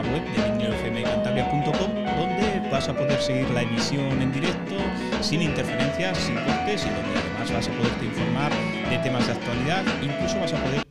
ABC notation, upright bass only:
X:1
M:4/4
L:1/8
Q:"Swing" 1/4=177
K:Emix
V:1 name="Upright bass" clef=bass
B,,, z B,,, z B,,, z B,,, z | B,,, z B,,, z B,,, z ^D,, z | E,,, z E,,, z A,,, z A,,, z | E,,, z ^A,,, z B,,, z B,,, z |
E,,, z E,,, z E,,, z E,,, z | E,,, z E,,, z E,,, z B,,, z | A,,, z A,,, z A,,, z F,,, z | E,,, z E,,, z E,,, z B,,, z |]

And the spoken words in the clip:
web de vinilofmcantabria.com, donde vas a poder seguir la emisión en directo, sin interferencias, sin cortes y donde además vas a poderte informar de temas de actualidad, incluso vas a poder